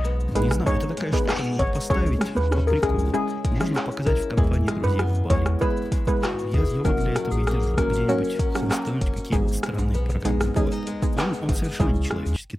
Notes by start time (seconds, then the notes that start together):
Already playing: B1 G#2 G#3 B3 D#4 G#4
0.05 B3, shaker
0.20 shaker
0.35 A#1 G#3 B3 D#4 G#4 B4, closed hi-hat, shaker
0.51 cross-stick, shaker
0.66 G#3 B3 D#4 G#4 C#5, kick, shaker
0.82 shaker
0.97 G#3, closed hi-hat, shaker
1.13 G#3 B3 D#4 G#4 B4, kick, shaker
1.28 B3, cross-stick, clap, shaker
1.44 shaker
1.59 G#1 D#4 C#5, kick, closed hi-hat, shaker
1.75 shaker
1.90 C#2 C#3 G#3 C#4 E4 G#4 C#5, kick, shaker
2.06 shaker
2.21 G#3, cross-stick, closed hi-hat, shaker
2.36 D#2 B4, shaker
2.52 C#4, cross-stick, shaker
2.67 A#4, shaker
2.83 C#2 G#3 C#4 E4 G#4, kick, cross-stick, closed hi-hat, shaker
2.99 shaker
3.14 G#3 C#4 E4 G#4, shaker
3.29 shaker
3.45 G#3, kick, closed hi-hat, shaker
3.60 G#3 C#4 E4 G#4, cross-stick, shaker
3.76 C#4, cross-stick, clap, shaker
3.91 shaker
4.07 B1 E4 A#4, kick, closed hi-hat, shaker
4.22 shaker
4.37 E2 E3 G#3 B3 E4 G#4, kick, shaker
4.53 shaker
4.68 G#3, cross-stick, closed hi-hat, shaker
4.84 F#2 B4, shaker
4.99 B3, cross-stick, shaker
5.15 shaker
5.30 E2 G#3 B3 E4 G#4 C#5, kick, closed hi-hat, shaker
5.46 cross-stick, shaker
5.61 G#3 B3 E4 G#4 B4, kick, shaker
5.77 shaker
5.92 G#3, kick, closed hi-hat, shaker
6.07 G#3 B3 E4 G#4 B4, kick, shaker
6.23 B3 F#4, cross-stick, clap, shaker
6.39 shaker
6.54 D#2 E4 G#4, kick, closed hi-hat, shaker
6.70 shaker
6.85 F#1 F#2 F#3 A#3 C#4 F#4 A#4, kick, shaker
7.00 shaker
7.16 F#3, cross-stick, closed hi-hat, shaker
7.25 A#4
7.31 A#1 G#4, shaker
7.47 A#3, cross-stick, shaker
7.62 shaker
7.77 G#1 F#3 A#3 C#4 F#4 A#4, kick, cross-stick, closed hi-hat, shaker
7.93 shaker
8.08 F#3 A#3 C#4 F#4, shaker
8.24 shaker
8.39 F#3, kick, closed hi-hat, shaker
8.55 F#3 A#3 C#4 F#4, cross-stick, shaker
8.70 A#3, cross-stick, clap, shaker
8.86 shaker
9.01 F#1 C#4, kick, closed hi-hat, shaker
9.17 shaker
9.32 G#1 G#2 G#3 B3 D#4 G#4, kick, shaker
9.48 shaker
9.63 G#3, cross-stick, closed hi-hat, shaker
9.79 B1, high timbale, shaker
9.94 B3, shaker
10.10 shaker
10.25 A#1 G#3 B3 D#4 G#4, closed hi-hat, shaker
10.41 cross-stick, shaker
10.56 G#3 B3 C#4 D#4 G#4, kick, shaker
10.71 D#4, shaker
10.87 G#3, closed hi-hat, shaker
11.02 G#3 B3 D#4 G#4, kick, shaker
11.18 B3, cross-stick, clap, shaker
11.33 shaker
11.49 G#1 D#4, kick, closed hi-hat, high timbale, shaker
11.64 shaker
11.79 C#2 C#3 G#3 C#4 E4 G#4, kick, shaker
11.95 shaker
12.10 G#3, cross-stick, closed hi-hat, shaker
12.26 D#2, shaker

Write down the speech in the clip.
Не знаю, это такая штука на поставить по приколу. Можно показать в компании друзей в баре. Я, я вот для этого и держу. Где-нибудь хвастануть, какие вот странные программы бывают. Он, он совершенно нечеловеческий.